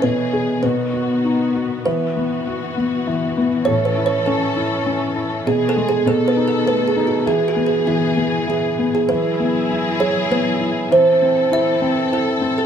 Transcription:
Already playing: E3
0.02 B2 B3 G#4 B4
0.33 G#4
0.63 B2 D#3 F#4 B4
0.93 F#4
1.25 D#4
1.55 F#4
1.86 E3 F#4 B4
2.16 B3
2.47 F#4
2.77 B3
3.07 E3
3.37 B3
3.65 A2 C#4 A4 C#5
3.85 B4
3.97 E4
4.06 C#5
4.26 C#4 A4
4.56 E4
4.86 C#4
5.16 E4
5.46 B2 B3 G#4
5.69 A4
5.76 G#3
5.89 G#4
6.06 B2 D#3 A4
6.28 B4
6.36 D#4
6.48 A4
6.66 A3 B4
6.88 G#4
6.96 D#4
7.07 F#4
7.26 E3 G#4
7.48 F#4
7.56 B3
7.66 G#4
7.87 E3 E4
8.17 B3
8.47 E3 G#4
8.79 B3
8.95 G#4
9.09 E3 F#3 E4 G#4 B4
9.40 B3
9.70 E4
10.00 G#4 C#5
10.31 B3 B4
10.60 E4
10.91 E3 C4 A4 C5
11.22 C4
11.51 E4 E5
11.81 C4
12.12 E4 A4
12.41 C4
12.58 A4

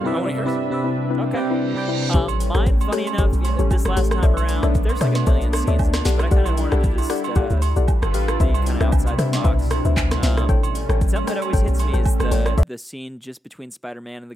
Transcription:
Already playing: G3
0.04 C3 C4 D4 E4 B4 D5 E5
0.45 C3 C4 E4 B4 D5 E5
0.70 C3 C4 B4 D5 E5
0.84 C4 E4 B4
1.10 C4 E4 B4, reverse cymbal
1.34 C3 C4 B4 D5 G5
1.50 C4 E4 B4
1.74 C3 C4 B4 D5 G5
1.88 C4 E4 B4
2.14 A1 G3 A3 C#4 G4 A4 C#5, kick, shaker
2.28 high agogo, shaker
2.40 open hi-hat, shaker
2.54 A1 G4 A4 C#5, cross-stick, shaker
2.66 kick, shaker
2.81 high agogo, shaker
2.92 G4 A4 C#5, cross-stick, open hi-hat, shaker
3.07 high agogo, shaker
3.18 G1 G4 A4 C#5, kick, shaker
3.33 B1, shaker
3.45 open hi-hat, high agogo, shaker
3.59 A1 G4 A4 C#5, shaker
3.71 kick, low woodblock, shaker
3.85 G1, cross-stick, high agogo, shaker
3.96 A1 G4 A4 C#5, open hi-hat, shaker
4.11 cross-stick, high agogo, shaker
4.23 B1 B3 D4 A4 C#5 D5 E5, kick, shaker
4.37 high agogo, shaker
4.49 open hi-hat, shaker
4.63 B1 A4 C#5 D5 E5, cross-stick, shaker
4.75 kick, shaker
4.89 high agogo, shaker
5.01 B2 A4 C#5 D5 E5, cross-stick, open hi-hat, shaker
5.15 snare, high agogo, shaker
5.27 B1 A4 C#5 D5 E5, kick, shaker
5.41 shaker
5.53 cross-stick, open hi-hat, high agogo, shaker
5.67 D2 A4 C#5 D5 E5, shaker
5.79 kick, low woodblock, shaker
5.93 cross-stick, snare, high agogo, shaker
6.05 B1 G3 E4 G4 A4 D5 F#5, snare, open hi-hat, shaker
6.19 cross-stick, high agogo, shaker
6.31 B1 G4 A4 D5 F#5, kick, shaker
6.46 high agogo, shaker
6.57 open hi-hat, shaker
6.72 B1 G4 A4 D5 F#5, cross-stick, shaker
6.84 kick, shaker
6.98 high agogo, shaker
7.09 G4 A4 D5 F#5, cross-stick, open hi-hat, shaker
7.24 high agogo, shaker
7.36 A1 G4 A4 D5 F#5, kick, shaker
7.50 D2, shaker
7.62 open hi-hat, high agogo, shaker
7.76 B1 G4 A4 D5 F#5, shaker
7.88 G3 D4 F4 A4 B4, kick, low woodblock, shaker
8.02 G1, cross-stick, high agogo, shaker
8.14 A1 G4 B4 F5, open hi-hat, shaker
8.28 cross-stick, high agogo, shaker
8.40 C2 B2 C3 E4 B4 C5 E5, kick, shaker
8.54 high agogo, shaker
8.66 open hi-hat, shaker
8.80 C2 B4 C5 E5, cross-stick, shaker
8.92 kick, low woodblock, shaker
9.07 high agogo, shaker
9.18 C3 B4 C5 E5, cross-stick, open hi-hat, shaker
9.33 snare, high agogo, shaker
9.44 C2 B4 C5 E5, kick, shaker
9.59 shaker
9.71 cross-stick, open hi-hat, high agogo, shaker
9.85 D2 B4 C5 E5, shaker
9.97 kick, clap, low woodblock, shaker
10.11 cross-stick, snare, high agogo, shaker
10.23 C2 B4 C5 E5, snare, open hi-hat, shaker
10.37 cross-stick, high agogo, shaker
10.49 A1 G3 A3 C#4 A4 C#5 G5, kick, shaker
10.63 high agogo, shaker
10.75 open hi-hat, shaker
10.89 A1 A4 C#5 G5, cross-stick, shaker
11.01 kick, shaker
11.16 high agogo, shaker
11.27 A4 C#5 G5, cross-stick, open hi-hat, shaker
11.42 high agogo, shaker
11.53 G1 A4 C#5 G5, kick, shaker
11.68 B1, shaker
11.79 open hi-hat, high agogo, shaker
11.93 A1 A4 C#5 G5, shaker
12.05 kick, low woodblock, shaker
12.20 G1, cross-stick, high agogo, shaker
12.31 A1 A4 C#5 G5, open hi-hat, shaker
12.46 cross-stick, high agogo, shaker
12.57 B1 B3 D4 A4 C#5 D5 E5, kick, shaker

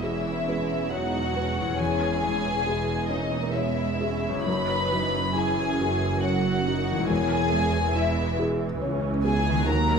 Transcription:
Already playing: E1 E2 B3 C#4 G#4 B4
0.01 E3 C#4 E4 G#4 E5
0.46 G#3 B4
0.91 F#3 D#4 F#4 C#5 F#5
1.35 C#4 B4
1.61 E2
1.65 C#4
1.69 G#4
1.74 C#5
1.78 E1 E2 E3 C#4 G#4 G#5
2.23 G#3
2.67 E3 G#3 G#4
3.09 A#3 C#4 D#4 D#5
3.53 G#3 B3 E4 C#5 E5
3.99 C#4 G#4
4.29 F#2
4.33 C#4
4.38 E4
4.42 F#3 D#4 B4 C#5 B5
4.47 F#1 F#2
4.89 E3 F#3
5.34 E3 C#4 E4 G#4 G#5
5.79 F#4
6.21 F#3 A#3 F#4 C#5 F#5
6.66 D#4 F#4
6.92 E3
6.97 G#3
7.01 E4
7.05 E1 G#4 C#5 G#5
7.10 E2 E3
7.53 G#3
7.95 G#3 E4 E5
8.39 G#4
8.82 C#2 C#4 C#5
9.25 B3 G#4 G#5
9.49 D#3
9.54 F#3
9.58 F#4
9.62 A#4
9.66 D#2 F#3 A#3 A#4 A#5

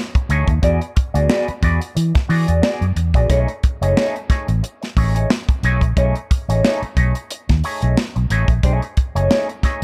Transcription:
0.15 muted clean electric guitar stroke, kick, closed hi-hat
0.29 D2 A3 D#4 G#4 C#5, closed hi-hat
0.48 D#2, muted clean electric guitar stroke, kick, closed hi-hat
0.62 E2 B3 F#4 G#4 D5, kick, closed hi-hat
0.81 muted clean electric guitar stroke, closed hi-hat
0.96 muted clean electric guitar stroke, kick, closed hi-hat
1.14 D2 B3 F#4 G#4 D5, closed hi-hat
1.29 B3 F#4 G#4 D5, snare
1.48 muted fingered electric bass stroke, muted clean electric guitar stroke, closed hi-hat
1.63 E2 B3 F#4 G#4 D5, kick, closed hi-hat
1.81 muted clean electric guitar stroke, closed hi-hat
1.95 E3, muted clean electric guitar stroke, closed hi-hat
2.15 muted clean electric guitar stroke, kick, snare, closed hi-hat
2.28 E3 B3 F#4 G#4 D5, open hi-hat
2.48 E2 B3 F#4 G#4 D5, closed hi-hat
2.62 B3 F#4 G#4 D5, snare
2.81 F#2, closed hi-hat
2.96 E2, muted clean electric guitar stroke, closed hi-hat
3.14 A#1 B3 F#4 G#4 D5, kick, closed hi-hat
3.29 B1 A3 D#4 G#4 C#5, kick, closed hi-hat
3.48 muted clean electric guitar stroke, closed hi-hat
3.63 muted clean electric guitar stroke, kick, closed hi-hat
3.81 F#1 A3 D#4 G#4 C#5, closed hi-hat
3.97 A3 D#4 G#4 C#5, snare
4.15 muted clean electric guitar stroke, closed hi-hat
4.29 A3 D#4 G#4 C#5, muted fingered electric bass stroke, kick, snare, closed hi-hat
4.48 A1, muted clean electric guitar stroke, closed hi-hat
4.63 muted clean electric guitar stroke, closed hi-hat
4.82 muted clean electric guitar stroke, snare, closed hi-hat
4.97 A1 A3 D#4 G#4 C#5, kick, open hi-hat
5.15 A3 D#4 G#4 C#5, closed hi-hat
5.30 snare
5.49 muted clean electric guitar stroke, kick, closed hi-hat
5.63 B1 A3 D#4 G#4 C#5, closed hi-hat
5.81 A#1, muted clean electric guitar stroke, kick, closed hi-hat
5.97 B1 A3 D#4 G#4 C#5, kick, closed hi-hat
6.16 muted clean electric guitar stroke, closed hi-hat
6.31 muted clean electric guitar stroke, kick, closed hi-hat
6.49 A1 A3 D#4 G#4 C#5, closed hi-hat
6.64 A3 D#4 G#4 C#5, snare
6.82 muted fingered electric bass stroke, muted clean electric guitar stroke, closed hi-hat
6.97 B1 A3 D#4 G#4 C#5, kick, closed hi-hat
7.15 muted clean electric guitar stroke, closed hi-hat
7.31 muted clean electric guitar stroke, closed hi-hat
7.49 D#2, muted clean electric guitar stroke, kick, snare, closed hi-hat
7.64 A3 D#4 G#4 C#5, open hi-hat
7.82 B1 A3 D#4 G#4 C#5, closed hi-hat
7.97 snare
8.16 B1, muted clean electric guitar stroke, closed hi-hat
8.30 A1 A3 D#4 G#4 C#5, closed hi-hat
8.48 A#1, muted clean electric guitar stroke, kick, closed hi-hat
8.63 B1 A3 D#4 G#4 C#5, kick, closed hi-hat
8.82 muted clean electric guitar stroke, closed hi-hat
8.97 muted clean electric guitar stroke, kick, closed hi-hat
9.15 F#1 A3 D#4 G#4 C#5, closed hi-hat
9.30 A3 D#4 G#4 C#5, snare
9.49 muted clean electric guitar stroke, closed hi-hat
9.63 A3 D#4 G#4 C#5, muted fingered electric bass stroke, kick, snare, closed hi-hat

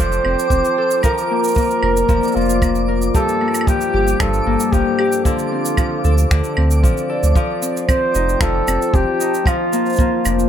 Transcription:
Already playing: C4 F4 A4 C5 G5 A5 D6
0.00 F1 F3
0.12 cabasa
0.25 F1 C4, claves
0.39 cabasa
0.50 F1 C4, kick, cabasa
0.65 cabasa
0.78 A4
0.91 cabasa
1.03 F3 A#3 A#4, kick, cabasa, claves
1.18 cabasa
1.30 A#3
1.44 cabasa
1.48 cabasa
1.51 D5, cabasa
1.54 A#3, kick, cabasa
1.57 cabasa
1.64 cabasa
1.67 cabasa
1.71 cabasa
1.83 F1 A#4, claves
1.97 cabasa
2.09 F1 F3, kick, cabasa
2.23 cabasa
2.28 cabasa
2.32 F1 A#3 F4, cabasa
2.37 cabasa
2.41 cabasa
2.45 cabasa
2.50 cabasa
2.62 A#3, kick, cabasa, claves
2.75 cabasa
2.88 A#4
3.02 cabasa
3.15 G2 G3 G4 A4, kick, cabasa
3.29 cabasa
3.41 A#3 D4, claves
3.48 claves
3.54 A4, cabasa, claves
3.61 claves
3.67 F3 G4, kick, cabasa
3.81 cabasa
3.94 G1 G4
4.07 A#3, cabasa
4.20 G1 G2 A4, finger snap, kick, cabasa, claves
4.34 cabasa
4.46 G1 A#3
4.60 cabasa
4.72 G1 F3 G4, kick, cabasa
4.99 G4, claves
5.12 cabasa
5.25 D3 F4 A4, kick, cabasa
5.39 cabasa
5.52 C4
5.65 cabasa
5.77 F3, kick, cabasa, claves
6.04 D2 A4 D5, cabasa
6.11 F5
6.18 cabasa
6.31 D2 D3, finger snap, kick, cabasa
6.44 cabasa
6.57 D2 C4, claves
6.71 cabasa
6.83 A1 F3, kick, cabasa
6.97 cabasa
7.09 A4
7.23 D2, cabasa
7.36 F3 F4, kick, cabasa
7.56 G5
7.62 C4, cabasa
7.77 cabasa
7.88 C4 C5, kick, cabasa, claves
8.15 F1 D#4, cabasa
8.29 A5, cabasa
8.41 F1 F3 A4, finger snap, kick, cabasa
8.67 F1 C4, cabasa, claves
8.82 cabasa
8.94 F1 C4 G4, kick, cabasa
9.20 D#4, cabasa
9.34 cabasa
9.46 F3 A#3 F4, kick, cabasa, claves
9.73 A#3, cabasa
9.82 D5, cabasa
9.90 cabasa
9.93 cabasa
9.96 A#3, kick, cabasa
10.00 cabasa
10.25 F1 D4, cabasa, claves
10.39 cabasa

